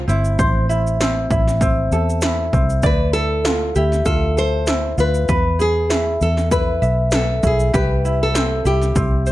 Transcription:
Already playing: G4 C5 E5
0.08 G1 C4 E4, shaker
0.25 shaker
0.39 A1 C5, kick, shaker
0.69 E4, shaker
0.87 shaker
1.01 C4, snare, shaker
1.31 A1 E4, kick, shaker
1.47 snare, shaker
1.61 C4, kick, shaker
1.91 E2 A4, shaker
2.10 shaker
2.21 E4, snare, shaker
2.53 C2 C4, kick, shaker
2.70 shaker
2.83 D2 B4 D5, kick, shaker
3.13 E4 A4, shaker
3.45 F4, snare, shaker
3.75 D2 E4 G4, shaker
3.92 snare, shaker
4.06 D2 F4 A4, kick, shaker
4.37 A4 C5, shaker
4.67 E4, snare, shaker
4.98 D2 F4 B4, shaker
5.14 shaker
5.29 E2 B4, kick, shaker
5.59 G#4, shaker
5.90 E4, snare, shaker
6.21 E2 A4, shaker
6.37 snare, shaker
6.51 E4 B4, kick, shaker
6.82 B1 E5, shaker
7.11 A4, snare, shaker
7.43 B1 E4 G#4, kick, shaker
7.60 shaker
7.73 C2 G4 B4, kick, shaker
8.05 E4, shaker
8.23 A4
8.34 C4, snare, shaker
8.65 C2 E4 G4, shaker
8.82 snare, shaker
8.96 C2 C4, kick, shaker
9.26 C5, shaker

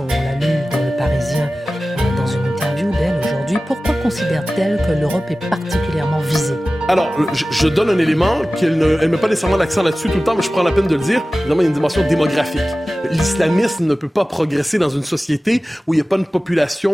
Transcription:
0.09 A#2 A#4 D5 F5, bombo low, shaker
0.40 F3 A#4 D5 F5
0.56 D5 F5
0.70 D4 A#4 D5 F5, bombo rim, shaker
1.02 F3 A#4 D5 F5, bombo low
1.19 D5 F5
1.34 A#3 A#4 D5 F5, shaker
1.65 F3 A#4 C5 D5 F5, bombo rim
1.73 A#4
1.80 C5 D5 F5
1.97 G2 G4 A4 A#4 D5 G5 A#5, bombo low, shaker
2.10 A#4
2.28 D3 A#4 D5 G5 A#5
2.44 A#4 D5 A#5
2.60 D4 G4 A#4 D5 G5 A#5, bombo rim, shaker
2.91 D3 A#4 D5 G5 A#5, bombo low
3.07 A#4 D5 A#5
3.22 A#3 G4 A#4 D5 G5 A#5, shaker
3.53 D3 A#4 D5 G5 A#5, bombo rim
3.69 A#4 D5 A#5
3.84 A#2 A#4 D5 F5, bombo low, shaker
4.16 F3 A#4 C5 D5 F5
4.31 D5 F5
4.47 D4 A#4 D5 F5, bombo rim, shaker
4.78 F3 A#4 D5 F5, bombo low
4.93 D5 F5
5.10 A#3 A#4 D5 F5, shaker
5.41 F3 A#4 C5 D5 F5
5.56 D5 F5
5.65 C5
5.71 G2 G4 A#4 D5 G5 A#5, bombo low, shaker
6.02 D3 A#4 D5 G5 A#5
6.18 A#4 D5 A#5
6.33 D4 G4 A#4 D5 G5 A#5, bombo rim, shaker
6.51 bombo rim
6.65 D3 A#4 D5 G5 A#5, bombo low, shaker
6.81 A#4 D5 A#5
6.96 A#3 G4 A#4 D5 G5 A#5
7.12 bombo rim, shaker
7.27 D3 A#4 D5 G5 A#5, bombo rim
7.43 A#4 D5 A#5
7.58 A#2 A#4 D5 F5, bombo rim, bombo low
7.89 A#4 D5 F5
8.04 D5 F5, bombo rim
8.20 A#3 D4 F4 A#4 D5 F5, bombo low
8.51 A#3 D4 F4 A#4 D5 F5, bombo rim
8.67 D5 F5
8.82 A#4 D5 F5, bombo rim, bombo low
8.99 bombo rim
9.13 A#3 D4 F4 A#4 C5 D5 F5
9.29 D5 F5
9.40 G4 C5
9.45 D#3 A#4 D#5 G5 A#5, bombo rim, bombo low
9.76 A#4 D#5 G5 A#5
9.91 A#4 D#5 A#5, bombo rim
10.07 A#3 D#4 G4 A#4 D#5 G5 A#5, bombo low
10.38 A#3 D#4 G4 A#4 D#5 G5 A#5, bombo rim
10.53 A#4 D#5 A#5
10.68 G4 A#4 D#5 G5 A#5, bombo rim, bombo low
10.86 bombo rim
11.00 A#3 D#4 G4 A#4 D#5 G5 A#5
11.16 A#4 D#5 A#5
11.32 F3 A4 C5 F5, bombo rim, bombo low
11.63 A4 C5 F5
11.79 C5 F5, bombo rim
11.93 C4 F4 A4 C5 D5 F5, bombo low
12.26 C4 F4 A4 C5 F5, bombo rim
12.40 C5 F5
12.55 A4 C5 D5 F5, bombo rim, bombo low
12.73 bombo rim
12.87 C4 F4 A4 C5 F5
13.03 C5 F5
13.17 G3 G4 A#4 D5 G5 A#5, bombo rim, bombo low
13.48 A#4 D5 G5 A#5
13.64 A#4 D5 A#5

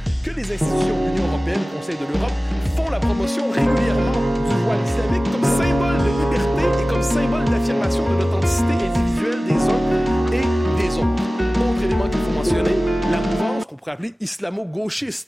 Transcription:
Already playing: D#1
0.06 kick, open hi-hat
0.43 ride
0.61 D#1 D#3
0.65 C#4
0.70 F#4
0.81 snare, ride
1.17 C#2, snare, ride
1.54 snare, ride
1.91 ride
2.14 A#1, snare
2.28 ride
2.51 snare
2.65 kick, ride
2.87 A#1, ride
3.02 A#1 A#3, kick, ride
3.24 C#4
3.39 ride
3.57 C#3
3.61 A#1 A#3, snare
3.66 C5
3.77 snare, ride
3.98 F4, snare
4.14 F1 A#3, ride
4.35 ride
4.50 A#2 A#3, ride
4.72 C#4, snare
4.88 A#1, ride
5.09 A#3, kick
5.25 snare, ride
5.43 C#3 F4
5.47 F1 A#3, snare
5.52 C#4
5.62 A#3, kick, ride
5.84 A#1
5.99 A#3, kick, open hi-hat
6.21 C#4
6.36 snare, ride
6.54 C#3
6.58 A#1 A#3, snare
6.62 C5
6.73 ride
6.95 F4, ride
7.10 F1 A#3, ride
7.47 A#3, kick, ride
7.69 C#4
7.84 kick, ride
8.06 F2 A#3
8.21 ride
8.42 F4, kick, ride
8.58 A#3
8.80 F1, ride
8.95 D#1 A#3, kick, ride
9.17 D#4
9.32 ride
9.50 D#3
9.54 D#1 A#3 C#4, snare
9.59 F#4
9.69 snare, ride
9.91 F#4, snare
10.06 C#2 A#3, ride
10.28 ride
10.43 D#2 A#3, ride
10.65 D#4, snare
10.80 D#1, ride
11.02 A#3, kick
11.17 snare, ride
11.38 A#1 F#4, snare
11.54 A#3, snare, ride
11.77 F1, snare
11.91 A3, kick, ride
12.12 D#4, snare, ride
12.29 snare
12.46 F3 A3, kick, ride
12.50 F1 D#4
12.55 A4
12.65 snare, ride
12.87 F4
13.02 D#1 A3, snare, ride
13.13 snare, ride
13.24 snare, ride
13.31 snare, ride
13.39 A3

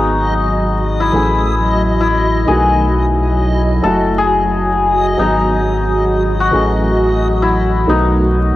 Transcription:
Already playing: G#1 F#3 B3 D#4 F#4 G#4 D#5
1.00 E4
1.12 A1 E3 A3 C#4 G#4
2.01 E4
2.47 B1 D#3 A3 B3 G#4
2.51 F#4
3.82 F#1 F#3 A3 E4 A4
3.86 F#4
4.18 G#4
5.17 G#1 F#3 B3 D#4 G#4
6.40 F#4
6.51 A1 E3 A3 C#4
6.55 G#4
7.42 E4
7.87 B1 D#3 A3 B3 D#4 F#4

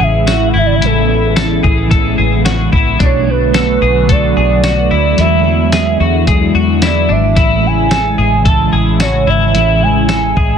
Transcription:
Already playing: C#3 E3 G#3 C#4 E4
0.00 A1 G#4 E5
0.27 F#4, snare, closed hi-hat, tambourine
0.48 F#5
0.54 G#1 E4 E5
0.66 D5
0.75 E5
0.81 A1 A2 E3 G#3 B3 C#4 E4 A4, closed hi-hat
0.86 E4
1.08 C#4 E4
1.13 G#3
1.36 A4, snare, closed hi-hat, tambourine
1.63 A1 G#4, kick
1.87 E3 A4
1.91 G#3, kick, closed hi-hat
1.96 C#4 E4
2.18 A1 G#4
2.45 F#4, snare, closed hi-hat, tambourine
2.72 A1 E4, kick
2.99 B1 B2 D3 F#3 A3 D4 F#4, kick, closed hi-hat
3.04 C#5
3.27 D4 F#4 B4
3.32 A3
3.54 A4, snare, closed hi-hat, tambourine
3.82 B1 G#4
4.05 F#3 A4, kick, closed hi-hat
4.10 A3 D4 D5
4.18 F#4
4.37 B1 G#4
4.64 F#4, snare, closed hi-hat, tambourine
4.91 D2 E4
5.17 E2 D3 E3 G#3 D4 E4 F#4 E5, closed hi-hat
5.44 D4 F#4
5.50 G#3
5.72 G#4, snare, closed hi-hat, tambourine
6.00 E2 F#4
6.23 E3
6.27 G#3 G#4, kick, closed hi-hat
6.32 D4 F#4
6.54 E2 F#4
6.82 E4 D5, snare, closed hi-hat, tambourine
7.09 G#1 D4 E5
7.35 A1 A2 C#3 E3 G#3 C#4 E4 E5, kick, closed hi-hat
7.40 E4
7.63 C#4 E4 G#5
7.68 G#3
7.91 A4, snare, closed hi-hat, tambourine
8.18 A1 G#4
8.42 E3 A4, kick, closed hi-hat
8.47 G#3 A5
8.51 C#4 E4
8.73 A1 G#4
9.00 F#4 C#5, snare, closed hi-hat, tambourine
9.27 G#1 E4 E5
9.53 A1 A2 E3 G#3 C#4 E4 E5, closed hi-hat
9.80 C#4 E4 G#5
9.86 G#3
10.09 A4, snare, closed hi-hat, tambourine
10.37 A1 G#4, kick

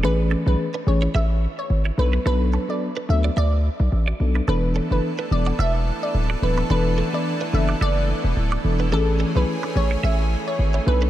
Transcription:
0.03 A1 E3 A3 C#4 G#4 A4 B4
0.31 C#4 A4
0.46 B1 E3 A3 C#4 G#4 B4
0.74 D4 B4
0.86 A1 E3 A3 C#4 G#4 C#5
1.02 E4 C#5
1.14 A1 G#4 E5
1.59 C#5
1.70 G#1
1.85 E4 C#5
1.97 B1 F#3 B3 D4 A4 B4
2.13 D4 B4
2.25 B1 F#3 B3 D4 A4 B4
2.53 C#4 A4
2.68 F#3 B3 D4 A4 D5
2.97 D4 B4
3.09 D2 F#3 B3 D4 A4 E5
3.24 F#4 D5
3.37 D2 A4 D5 E5
3.80 B1
3.92 A1
4.08 F#4 D5
4.20 B1 F#3 B3 D4 A4
4.35 D4 B4
4.48 E1 E3 A3 B3 D4 A4 B4
4.76 C#4 A4
4.90 F#1 E3 B3 D4 A4 B4
5.19 D4 B4
5.31 E1 E3 B3 D4 A4 D5
5.46 F#4 D5
5.59 E1 A4 E5
6.03 D5
6.14 D1
6.30 F#4 D5
6.42 D1 E3 B3 D4 A4 B4
6.58 D4 B4
6.70 E1 E3 B3 D4 A4 B4
6.98 C#4 A4
7.13 E3 B3 D4 A4 D5
7.41 D4 B4
7.53 F#1 E3 B3 D4 A4 E5
7.69 F#4 D5
7.81 F#1 A4 D5 E5
8.24 E1
8.37 D1
8.52 F#4 D5
8.64 E1 E3 B3 D4 A4
8.80 D4 B4
8.92 A1 E3 A3 C#4 G#4 A4
9.20 C#4 A4
9.35 B1 E3 A3 C#4 G#4 B4
9.63 D4 B4
9.75 A1 E3 A3 C#4 G#4 C#5
9.91 E4 C#5
10.03 A1 G#4 E5
10.48 C#5
10.59 G#1
10.74 E4 C#5
10.86 B1 F#3 B3 D4 A4 B4
11.02 D4 B4

